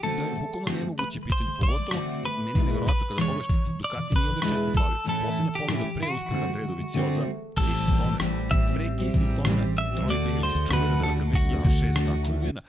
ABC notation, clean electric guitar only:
X:1
M:4/4
L:1/16
Q:1/4=96
K:D
V:1 name="Clean electric guitar"
A4 z2 B2 =c2 d4 B2- | B2 B2 c4 d2 B4 A2 | A3 G3 F8 z2 | [K:Ador] A4 z2 e8 e2 |
d2 c2 B2 A2 F6 z2 |]